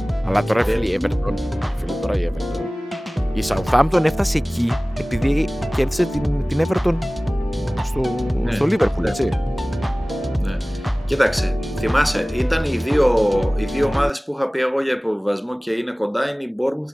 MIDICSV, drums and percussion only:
0, 0, Header, 1, 2, 480
1, 0, Start_track
1, 0, Key_signature, 1, "minor"
1, 0, Tempo, 512821
1, 1047, Time_signature, 4, 2, 24, 8
1, 13194, End_track
2, 0, Start_track
2, 0, Title_t, "Drums"
2, 87, Note_on_c, 9, 36, 110
2, 87, Note_on_c, 9, 42, 52
2, 180, Note_off_c, 9, 36, 0
2, 181, Note_off_c, 9, 42, 0
2, 327, Note_on_c, 9, 46, 101
2, 421, Note_off_c, 9, 46, 0
2, 463, Note_on_c, 9, 42, 66
2, 557, Note_off_c, 9, 42, 0
2, 564, Note_on_c, 9, 39, 112
2, 566, Note_on_c, 9, 36, 98
2, 567, Note_on_c, 9, 42, 54
2, 658, Note_off_c, 9, 39, 0
2, 660, Note_off_c, 9, 36, 0
2, 661, Note_off_c, 9, 42, 0
2, 806, Note_on_c, 9, 63, 67
2, 807, Note_on_c, 9, 46, 88
2, 900, Note_off_c, 9, 63, 0
2, 901, Note_off_c, 9, 46, 0
2, 943, Note_on_c, 9, 42, 66
2, 1036, Note_off_c, 9, 42, 0
2, 1046, Note_on_c, 9, 36, 116
2, 1047, Note_on_c, 9, 42, 56
2, 1140, Note_off_c, 9, 36, 0
2, 1141, Note_off_c, 9, 42, 0
2, 1180, Note_on_c, 9, 63, 86
2, 1274, Note_off_c, 9, 63, 0
2, 1287, Note_on_c, 9, 46, 101
2, 1381, Note_off_c, 9, 46, 0
2, 1420, Note_on_c, 9, 63, 66
2, 1423, Note_on_c, 9, 37, 66
2, 1423, Note_on_c, 9, 42, 70
2, 1425, Note_on_c, 9, 64, 88
2, 1514, Note_off_c, 9, 63, 0
2, 1516, Note_off_c, 9, 37, 0
2, 1516, Note_off_c, 9, 42, 0
2, 1519, Note_off_c, 9, 64, 0
2, 1525, Note_on_c, 9, 39, 122
2, 1526, Note_on_c, 9, 36, 104
2, 1528, Note_on_c, 9, 42, 56
2, 1619, Note_off_c, 9, 39, 0
2, 1620, Note_off_c, 9, 36, 0
2, 1622, Note_off_c, 9, 42, 0
2, 1766, Note_on_c, 9, 46, 88
2, 1860, Note_off_c, 9, 46, 0
2, 1902, Note_on_c, 9, 42, 66
2, 1995, Note_off_c, 9, 42, 0
2, 2006, Note_on_c, 9, 36, 117
2, 2008, Note_on_c, 9, 42, 55
2, 2100, Note_off_c, 9, 36, 0
2, 2101, Note_off_c, 9, 42, 0
2, 2247, Note_on_c, 9, 46, 102
2, 2341, Note_off_c, 9, 46, 0
2, 2383, Note_on_c, 9, 42, 68
2, 2476, Note_off_c, 9, 42, 0
2, 2728, Note_on_c, 9, 38, 62
2, 2822, Note_off_c, 9, 38, 0
2, 2863, Note_on_c, 9, 38, 74
2, 2957, Note_off_c, 9, 38, 0
2, 2966, Note_on_c, 9, 36, 123
2, 2967, Note_on_c, 9, 42, 55
2, 3060, Note_off_c, 9, 36, 0
2, 3061, Note_off_c, 9, 42, 0
2, 3207, Note_on_c, 9, 46, 103
2, 3301, Note_off_c, 9, 46, 0
2, 3339, Note_on_c, 9, 64, 95
2, 3342, Note_on_c, 9, 37, 64
2, 3342, Note_on_c, 9, 42, 72
2, 3342, Note_on_c, 9, 63, 67
2, 3433, Note_off_c, 9, 64, 0
2, 3435, Note_off_c, 9, 63, 0
2, 3436, Note_off_c, 9, 37, 0
2, 3436, Note_off_c, 9, 42, 0
2, 3443, Note_on_c, 9, 39, 126
2, 3446, Note_on_c, 9, 42, 57
2, 3447, Note_on_c, 9, 36, 106
2, 3537, Note_off_c, 9, 39, 0
2, 3540, Note_off_c, 9, 36, 0
2, 3540, Note_off_c, 9, 42, 0
2, 3686, Note_on_c, 9, 46, 91
2, 3780, Note_off_c, 9, 46, 0
2, 3822, Note_on_c, 9, 42, 72
2, 3916, Note_off_c, 9, 42, 0
2, 3927, Note_on_c, 9, 36, 117
2, 3928, Note_on_c, 9, 42, 55
2, 4020, Note_off_c, 9, 36, 0
2, 4021, Note_off_c, 9, 42, 0
2, 4167, Note_on_c, 9, 46, 107
2, 4260, Note_off_c, 9, 46, 0
2, 4303, Note_on_c, 9, 42, 69
2, 4397, Note_off_c, 9, 42, 0
2, 4405, Note_on_c, 9, 39, 124
2, 4407, Note_on_c, 9, 36, 109
2, 4408, Note_on_c, 9, 42, 54
2, 4499, Note_off_c, 9, 39, 0
2, 4501, Note_off_c, 9, 36, 0
2, 4502, Note_off_c, 9, 42, 0
2, 4649, Note_on_c, 9, 46, 91
2, 4653, Note_on_c, 9, 63, 75
2, 4743, Note_off_c, 9, 46, 0
2, 4746, Note_off_c, 9, 63, 0
2, 4785, Note_on_c, 9, 42, 68
2, 4878, Note_off_c, 9, 42, 0
2, 4887, Note_on_c, 9, 36, 127
2, 4889, Note_on_c, 9, 42, 54
2, 4981, Note_off_c, 9, 36, 0
2, 4983, Note_off_c, 9, 42, 0
2, 5129, Note_on_c, 9, 46, 107
2, 5223, Note_off_c, 9, 46, 0
2, 5256, Note_on_c, 9, 64, 99
2, 5261, Note_on_c, 9, 63, 68
2, 5265, Note_on_c, 9, 37, 66
2, 5265, Note_on_c, 9, 42, 69
2, 5349, Note_off_c, 9, 64, 0
2, 5355, Note_off_c, 9, 63, 0
2, 5359, Note_off_c, 9, 37, 0
2, 5359, Note_off_c, 9, 42, 0
2, 5366, Note_on_c, 9, 39, 127
2, 5367, Note_on_c, 9, 36, 108
2, 5369, Note_on_c, 9, 42, 54
2, 5460, Note_off_c, 9, 39, 0
2, 5461, Note_off_c, 9, 36, 0
2, 5463, Note_off_c, 9, 42, 0
2, 5609, Note_on_c, 9, 46, 96
2, 5702, Note_off_c, 9, 46, 0
2, 5745, Note_on_c, 9, 42, 67
2, 5839, Note_off_c, 9, 42, 0
2, 5848, Note_on_c, 9, 36, 126
2, 5849, Note_on_c, 9, 42, 54
2, 5941, Note_off_c, 9, 36, 0
2, 5943, Note_off_c, 9, 42, 0
2, 6089, Note_on_c, 9, 46, 114
2, 6183, Note_off_c, 9, 46, 0
2, 6224, Note_on_c, 9, 42, 69
2, 6318, Note_off_c, 9, 42, 0
2, 6325, Note_on_c, 9, 39, 127
2, 6328, Note_on_c, 9, 36, 110
2, 6328, Note_on_c, 9, 42, 52
2, 6419, Note_off_c, 9, 39, 0
2, 6421, Note_off_c, 9, 36, 0
2, 6422, Note_off_c, 9, 42, 0
2, 6569, Note_on_c, 9, 46, 97
2, 6574, Note_on_c, 9, 63, 77
2, 6663, Note_off_c, 9, 46, 0
2, 6668, Note_off_c, 9, 63, 0
2, 6704, Note_on_c, 9, 42, 66
2, 6797, Note_off_c, 9, 42, 0
2, 6808, Note_on_c, 9, 36, 127
2, 6808, Note_on_c, 9, 42, 51
2, 6901, Note_off_c, 9, 36, 0
2, 6901, Note_off_c, 9, 42, 0
2, 7048, Note_on_c, 9, 46, 110
2, 7142, Note_off_c, 9, 46, 0
2, 7179, Note_on_c, 9, 63, 72
2, 7182, Note_on_c, 9, 64, 105
2, 7183, Note_on_c, 9, 37, 70
2, 7183, Note_on_c, 9, 42, 67
2, 7273, Note_off_c, 9, 63, 0
2, 7276, Note_off_c, 9, 64, 0
2, 7277, Note_off_c, 9, 37, 0
2, 7277, Note_off_c, 9, 42, 0
2, 7285, Note_on_c, 9, 39, 127
2, 7287, Note_on_c, 9, 36, 111
2, 7288, Note_on_c, 9, 42, 53
2, 7378, Note_off_c, 9, 39, 0
2, 7381, Note_off_c, 9, 36, 0
2, 7381, Note_off_c, 9, 42, 0
2, 7527, Note_on_c, 9, 46, 94
2, 7621, Note_off_c, 9, 46, 0
2, 7662, Note_on_c, 9, 42, 65
2, 7756, Note_off_c, 9, 42, 0
2, 7766, Note_on_c, 9, 42, 50
2, 7767, Note_on_c, 9, 36, 127
2, 7860, Note_off_c, 9, 42, 0
2, 7861, Note_off_c, 9, 36, 0
2, 8007, Note_on_c, 9, 46, 113
2, 8101, Note_off_c, 9, 46, 0
2, 8144, Note_on_c, 9, 42, 65
2, 8238, Note_off_c, 9, 42, 0
2, 8246, Note_on_c, 9, 39, 125
2, 8247, Note_on_c, 9, 36, 116
2, 8249, Note_on_c, 9, 42, 51
2, 8340, Note_off_c, 9, 36, 0
2, 8340, Note_off_c, 9, 39, 0
2, 8343, Note_off_c, 9, 42, 0
2, 8482, Note_on_c, 9, 63, 77
2, 8489, Note_on_c, 9, 46, 99
2, 8575, Note_off_c, 9, 63, 0
2, 8582, Note_off_c, 9, 46, 0
2, 8624, Note_on_c, 9, 42, 64
2, 8718, Note_off_c, 9, 42, 0
2, 8726, Note_on_c, 9, 36, 127
2, 8730, Note_on_c, 9, 42, 51
2, 8820, Note_off_c, 9, 36, 0
2, 8823, Note_off_c, 9, 42, 0
2, 8859, Note_on_c, 9, 63, 84
2, 8952, Note_off_c, 9, 63, 0
2, 8968, Note_on_c, 9, 46, 110
2, 9062, Note_off_c, 9, 46, 0
2, 9100, Note_on_c, 9, 63, 68
2, 9104, Note_on_c, 9, 37, 69
2, 9104, Note_on_c, 9, 42, 65
2, 9105, Note_on_c, 9, 64, 86
2, 9194, Note_off_c, 9, 63, 0
2, 9198, Note_off_c, 9, 37, 0
2, 9198, Note_off_c, 9, 42, 0
2, 9198, Note_off_c, 9, 64, 0
2, 9206, Note_on_c, 9, 36, 112
2, 9206, Note_on_c, 9, 39, 122
2, 9209, Note_on_c, 9, 42, 51
2, 9299, Note_off_c, 9, 39, 0
2, 9300, Note_off_c, 9, 36, 0
2, 9302, Note_off_c, 9, 42, 0
2, 9448, Note_on_c, 9, 46, 94
2, 9542, Note_off_c, 9, 46, 0
2, 9584, Note_on_c, 9, 42, 64
2, 9677, Note_off_c, 9, 42, 0
2, 9686, Note_on_c, 9, 36, 127
2, 9688, Note_on_c, 9, 42, 51
2, 9779, Note_off_c, 9, 36, 0
2, 9781, Note_off_c, 9, 42, 0
2, 9927, Note_on_c, 9, 46, 112
2, 10021, Note_off_c, 9, 46, 0
2, 10062, Note_on_c, 9, 42, 62
2, 10156, Note_off_c, 9, 42, 0
2, 10164, Note_on_c, 9, 39, 113
2, 10166, Note_on_c, 9, 36, 112
2, 10167, Note_on_c, 9, 42, 51
2, 10257, Note_off_c, 9, 39, 0
2, 10260, Note_off_c, 9, 36, 0
2, 10260, Note_off_c, 9, 42, 0
2, 10400, Note_on_c, 9, 63, 71
2, 10407, Note_on_c, 9, 46, 96
2, 10494, Note_off_c, 9, 63, 0
2, 10500, Note_off_c, 9, 46, 0
2, 10541, Note_on_c, 9, 42, 62
2, 10635, Note_off_c, 9, 42, 0
2, 10646, Note_on_c, 9, 36, 123
2, 10646, Note_on_c, 9, 42, 52
2, 10740, Note_off_c, 9, 36, 0
2, 10740, Note_off_c, 9, 42, 0
2, 10886, Note_on_c, 9, 46, 107
2, 10979, Note_off_c, 9, 46, 0
2, 11014, Note_on_c, 9, 64, 82
2, 11022, Note_on_c, 9, 37, 73
2, 11022, Note_on_c, 9, 42, 66
2, 11026, Note_on_c, 9, 63, 75
2, 11108, Note_off_c, 9, 64, 0
2, 11115, Note_off_c, 9, 37, 0
2, 11115, Note_off_c, 9, 42, 0
2, 11120, Note_off_c, 9, 63, 0
2, 11124, Note_on_c, 9, 39, 118
2, 11127, Note_on_c, 9, 36, 108
2, 11127, Note_on_c, 9, 42, 52
2, 11218, Note_off_c, 9, 39, 0
2, 11220, Note_off_c, 9, 36, 0
2, 11221, Note_off_c, 9, 42, 0
2, 11367, Note_on_c, 9, 46, 93
2, 11460, Note_off_c, 9, 46, 0
2, 11501, Note_on_c, 9, 42, 64
2, 11595, Note_off_c, 9, 42, 0
2, 11607, Note_on_c, 9, 36, 117
2, 11607, Note_on_c, 9, 42, 51
2, 11700, Note_off_c, 9, 36, 0
2, 11701, Note_off_c, 9, 42, 0
2, 11848, Note_on_c, 9, 46, 105
2, 11942, Note_off_c, 9, 46, 0
2, 11983, Note_on_c, 9, 42, 65
2, 12076, Note_off_c, 9, 42, 0
2, 12085, Note_on_c, 9, 39, 116
2, 12087, Note_on_c, 9, 36, 110
2, 12088, Note_on_c, 9, 42, 52
2, 12179, Note_off_c, 9, 39, 0
2, 12180, Note_off_c, 9, 36, 0
2, 12182, Note_off_c, 9, 42, 0
2, 12325, Note_on_c, 9, 63, 67
2, 12328, Note_on_c, 9, 46, 97
2, 12418, Note_off_c, 9, 63, 0
2, 12421, Note_off_c, 9, 46, 0
2, 12463, Note_on_c, 9, 42, 64
2, 12557, Note_off_c, 9, 42, 0
2, 12567, Note_on_c, 9, 36, 117
2, 12568, Note_on_c, 9, 42, 52
2, 12661, Note_off_c, 9, 36, 0
2, 12662, Note_off_c, 9, 42, 0
2, 12808, Note_on_c, 9, 46, 103
2, 12901, Note_off_c, 9, 46, 0
2, 12941, Note_on_c, 9, 64, 86
2, 12943, Note_on_c, 9, 37, 73
2, 12943, Note_on_c, 9, 42, 68
2, 12946, Note_on_c, 9, 63, 66
2, 13035, Note_off_c, 9, 64, 0
2, 13037, Note_off_c, 9, 37, 0
2, 13037, Note_off_c, 9, 42, 0
2, 13039, Note_off_c, 9, 63, 0
2, 13044, Note_on_c, 9, 39, 116
2, 13047, Note_on_c, 9, 36, 105
2, 13047, Note_on_c, 9, 42, 54
2, 13138, Note_off_c, 9, 39, 0
2, 13141, Note_off_c, 9, 36, 0
2, 13141, Note_off_c, 9, 42, 0
2, 13194, End_track
0, 0, End_of_file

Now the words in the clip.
Αλλά τώρα, ρε φίλε, η Παίρνει. Everton, ρε φίλε, τώρα η Everton, η Southampton έφτασε εκεί επειδή κέρδισε την, την Everton στο, Ναι, στο Liverpool, προχθές. έτσι. Ναι. Κοίταξε, θυμάσαι, ήταν οι δύο, οι δύο ομάδες που είχα πει εγώ για υποβιβασμό και είναι κοντά, είναι η Bournemouth